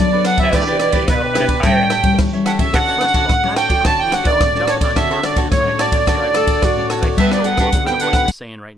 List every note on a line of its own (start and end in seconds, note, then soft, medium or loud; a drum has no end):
0.00 0.51 F#3 medium
0.00 0.10 D4 medium
0.00 0.11 A4 medium
0.00 0.11 B4 medium
0.00 0.11 D5 medium
0.00 0.24 D5 loud
0.12 0.50 D4 medium
0.12 0.24 A4 soft
0.12 0.50 A4 medium
0.12 0.25 B4 soft
0.12 0.50 C#5 medium
0.12 0.25 D5 medium
0.25 0.38 D4 medium
0.25 0.38 A4 medium
0.25 0.38 B4 medium
0.25 0.37 D5 medium
0.25 0.39 F#5 loud
0.25 cross-stick medium
0.25 ride medium
0.38 0.52 A4 soft
0.38 0.52 B4 soft
0.38 0.52 D5 soft
0.38 0.54 E5 medium
0.38 kick medium
0.38 ride medium
0.52 1.06 E3 medium
0.52 0.91 D4 medium
0.52 0.66 E4 medium
0.52 0.66 G4 medium
0.52 0.91 G4 medium
0.52 0.66 B4 medium
0.52 0.91 B4 medium
0.52 0.66 D5 medium
0.52 1.05 D5 medium
0.52 kick medium
0.52 cross-stick medium
0.52 ride soft
0.67 0.76 E4 medium
0.67 0.76 G4 medium
0.67 0.77 B4 medium
0.67 0.77 D5 medium
0.79 0.92 E4 medium
0.79 0.92 G4 soft
0.79 0.92 B4 medium
0.79 0.92 D5 medium
0.79 cross-stick medium
0.79 ride soft
0.92 1.32 D4 medium
0.92 1.03 E4 medium
0.92 1.03 G4 medium
0.92 1.32 G4 medium
0.92 1.03 B4 medium
0.92 1.32 B4 medium
0.92 1.03 D5 medium
0.92 kick medium
0.92 ride medium
1.08 1.62 B2 medium
1.08 1.61 B4 medium
1.08 kick medium
1.08 cross-stick medium
1.08 ride soft
1.22 1.34 G4 soft
1.22 1.35 B4 soft
1.22 1.35 D5 soft
1.35 1.52 D4 medium
1.35 1.48 E4 medium
1.35 1.48 G4 medium
1.35 1.53 G4 medium
1.35 1.48 B4 medium
1.35 1.53 B4 medium
1.35 1.46 D5 medium
1.35 cross-stick medium
1.35 ride medium
1.48 1.62 G4 soft
1.48 1.62 B4 medium
1.48 1.62 D5 medium
1.48 kick medium
1.48 ride medium
1.63 2.17 A2 medium
1.63 1.91 G3 medium
1.63 1.91 C#4 medium
1.63 1.91 E4 medium
1.63 1.89 G4 medium
1.63 1.89 A4 medium
1.63 1.90 C#5 medium
1.63 1.90 E5 medium
1.63 2.16 G5 loud
1.63 kick medium
1.63 cross-stick medium
1.63 ride medium
1.90 2.31 G4 soft
1.90 2.32 A4 medium
1.90 2.32 C#5 medium
1.90 2.32 E5 medium
1.90 cross-stick medium
1.90 ride soft
2.03 2.28 G3 medium
2.03 2.28 C#4 medium
2.03 2.29 E4 medium
2.03 kick medium
2.03 ride medium
2.19 2.72 E3 medium
2.19 kick medium
2.19 cross-stick medium
2.19 ride soft
2.33 2.57 G3 medium
2.33 2.57 C#4 medium
2.33 2.57 E4 medium
2.33 2.45 A4 soft
2.33 2.46 C#5 soft
2.33 2.46 E5 medium
2.45 2.59 G4 medium
2.45 2.59 A4 medium
2.45 2.58 C#5 medium
2.45 2.58 E5 medium
2.45 2.52 F#5 medium
2.45 cross-stick medium
2.45 ride soft
2.59 3.01 C#4 medium
2.59 3.01 F#4 medium
2.59 2.73 A4 soft
2.59 3.01 A4 medium
2.59 2.73 C#5 soft
2.59 2.73 E5 soft
2.59 2.74 E5 medium
2.59 kick medium
2.59 ride medium
2.74 3.27 D3 medium
2.74 2.86 F#4 medium
2.74 2.87 A4 medium
2.74 2.88 C#5 medium
2.74 2.88 D5 medium
2.74 3.54 F#5 loud
2.74 kick medium
2.74 cross-stick medium
2.74 ride soft
2.88 2.97 F#4 medium
2.88 2.98 A4 medium
2.88 2.98 C#5 medium
2.88 2.98 D5 medium
3.01 3.40 C#4 medium
3.01 3.13 F#4 soft
3.01 3.40 F#4 medium
3.01 3.13 A4 soft
3.01 3.40 A4 medium
3.01 3.14 C#5 soft
3.01 3.14 D5 medium
3.01 cross-stick medium
3.01 ride soft
3.14 3.24 F#4 medium
3.14 3.24 A4 medium
3.14 3.25 C#5 medium
3.14 3.25 D5 loud
3.14 kick medium
3.14 ride soft
3.29 3.82 A2 medium
3.29 kick medium
3.29 cross-stick medium
3.29 ride soft
3.43 3.81 C#4 medium
3.43 3.81 F#4 medium
3.43 3.82 A4 medium
3.43 3.55 A4 soft
3.43 3.56 C#5 soft
3.43 3.56 D5 soft
3.56 3.70 F#4 medium
3.56 3.69 A4 medium
3.56 3.68 C#5 medium
3.56 3.68 D5 medium
3.56 3.83 G5 loud
3.56 cross-stick medium
3.56 ride medium
3.69 3.83 A4 soft
3.69 3.84 C#5 soft
3.69 3.83 D5 medium
3.69 kick medium
3.69 ride soft
3.84 4.38 D3 medium
3.84 4.02 C#4 medium
3.84 4.11 F#4 medium
3.84 4.02 F#4 medium
3.84 4.11 A4 medium
3.84 4.02 A4 medium
3.84 4.12 C#5 medium
3.84 4.12 D5 medium
3.84 4.00 A5 loud
3.84 kick medium
3.84 cross-stick medium
3.84 ride medium
3.99 4.14 G5 loud
4.12 4.39 C#4 medium
4.12 4.53 F#4 medium
4.12 4.39 F#4 medium
4.12 4.53 A4 soft
4.12 4.39 A4 medium
4.12 4.54 C#5 medium
4.12 4.54 D5 medium
4.12 4.27 F#5 medium
4.12 cross-stick medium
4.12 ride medium
4.25 4.70 D5 medium
4.25 kick medium
4.25 ride medium
4.41 4.94 A2 medium
4.41 kick medium
4.41 cross-stick medium
4.41 ride medium
4.55 4.92 C#4 medium
4.55 4.92 F#4 medium
4.55 4.93 A4 medium
4.55 4.67 A4 soft
4.55 4.67 C#5 soft
4.55 4.68 D5 soft
4.67 4.81 F#4 medium
4.67 4.81 A4 medium
4.67 4.81 C#5 medium
4.67 4.75 C#5 medium
4.67 4.80 D5 medium
4.67 cross-stick medium
4.67 ride soft
4.81 4.95 A4 soft
4.81 4.95 C#5 soft
4.81 4.95 D5 medium
4.81 4.96 D5 medium
4.81 kick medium
4.81 ride medium
4.96 5.49 D3 medium
4.96 5.19 C#4 medium
4.96 5.09 F#4 medium
4.96 5.20 F#4 medium
4.96 5.09 A4 medium
4.96 5.20 A4 medium
4.96 5.09 C#5 medium
4.96 5.10 D5 medium
4.96 5.25 E5 medium
4.96 kick medium
4.96 cross-stick medium
4.96 ride soft
5.11 5.20 F#4 medium
5.11 5.20 A4 medium
5.11 5.20 C#5 medium
5.11 5.20 D5 medium
5.23 5.61 C#4 medium
5.23 5.61 F#4 medium
5.23 5.36 F#4 medium
5.23 5.61 A4 medium
5.23 5.36 A4 medium
5.23 5.37 C#5 medium
5.23 5.37 D5 medium
5.23 5.37 D5 soft
5.23 cross-stick medium
5.23 ride medium
5.36 5.47 F#4 medium
5.36 5.47 A4 medium
5.36 5.47 C#5 medium
5.36 5.47 D5 loud
5.36 kick medium
5.36 ride soft
5.51 6.04 A2 medium
5.51 5.80 C#5 medium
5.51 kick medium
5.51 cross-stick medium
5.51 ride soft
5.65 6.03 C#4 medium
5.65 6.03 F#4 medium
5.65 6.03 A4 medium
5.65 5.78 A4 soft
5.65 5.79 C#5 soft
5.65 5.79 D5 soft
5.79 5.92 F#4 medium
5.79 5.92 A4 medium
5.79 5.92 C#5 medium
5.79 6.86 D5 medium
5.79 5.91 D5 medium
5.79 cross-stick medium
5.79 ride medium
5.92 6.07 A4 soft
5.92 6.06 C#5 medium
5.92 6.06 D5 medium
5.92 kick medium
5.92 ride medium
6.07 6.60 D3 medium
6.07 6.31 C#4 medium
6.07 6.34 F#4 medium
6.07 6.31 F#4 medium
6.07 6.34 A4 medium
6.07 6.31 A4 medium
6.07 6.34 C#5 medium
6.07 6.35 D5 medium
6.07 kick medium
6.07 cross-stick medium
6.07 ride soft
6.34 6.72 F#4 medium
6.34 6.75 F#4 soft
6.34 6.76 A4 medium
6.34 6.72 A4 medium
6.34 6.66 A4 loud
6.34 6.76 D5 medium
6.34 cross-stick medium
6.34 ride medium
6.47 kick medium
6.47 ride medium
6.62 7.16 A2 medium
6.62 7.19 F#4 medium
6.62 kick medium
6.62 cross-stick medium
6.62 ride soft
6.77 7.14 C#4 medium
6.77 7.14 F#4 medium
6.77 7.14 A4 medium
6.77 6.90 A4 soft
6.77 6.90 C#5 soft
6.77 6.89 D5 soft
6.90 7.03 F#4 medium
6.90 7.03 A4 medium
6.90 7.03 C#5 medium
6.90 7.02 D5 medium
6.90 cross-stick medium
6.90 ride soft
7.03 7.18 A4 soft
7.03 7.17 C#5 medium
7.03 7.16 D5 soft
7.03 kick medium
7.03 ride medium
7.17 7.70 G3 medium
7.17 7.41 B3 medium
7.17 7.45 D4 medium
7.17 7.41 F#4 medium
7.17 7.45 G4 medium
7.17 7.41 A4 medium
7.17 7.46 B4 medium
7.17 7.31 E5 medium
7.17 7.46 F#5 medium
7.17 kick medium
7.17 crash medium
7.32 7.46 D5 medium
7.32 cross-stick medium
7.44 7.82 B3 medium
7.44 7.59 D4 medium
7.44 7.83 F#4 medium
7.44 7.59 G4 medium
7.44 7.82 A4 medium
7.44 7.59 B4 medium
7.44 7.84 F#5 medium
7.44 7.60 F#5 medium
7.44 closed hi-hat soft
7.57 7.69 D4 medium
7.57 7.69 G4 medium
7.57 7.69 B4 medium
7.57 7.69 F#5 medium
7.57 kick medium
7.57 cross-stick medium
7.57 closed hi-hat soft
7.73 8.26 D3 medium
7.73 kick medium
7.73 closed hi-hat medium
7.86 8.25 B3 medium
7.86 8.25 F#4 medium
7.86 8.25 A4 medium
7.86 8.01 B4 soft
7.86 8.01 F#5 soft
7.86 8.00 G5 medium
7.86 cross-stick medium
7.90 8.01 G4 soft
8.00 8.14 D4 medium
8.00 8.15 G4 medium
8.00 8.15 B4 medium
8.00 8.32 F#5 loud
8.00 8.14 F#5 medium
8.00 closed hi-hat medium
8.13 8.28 G4 soft
8.13 8.28 B4 medium
8.13 8.28 F#5 medium
8.13 kick medium
8.13 cross-stick medium
8.13 closed hi-hat soft
8.28 8.32 G3 medium
8.28 8.32 B3 medium
8.28 8.32 F#4 medium
8.28 kick medium
8.28 closed hi-hat medium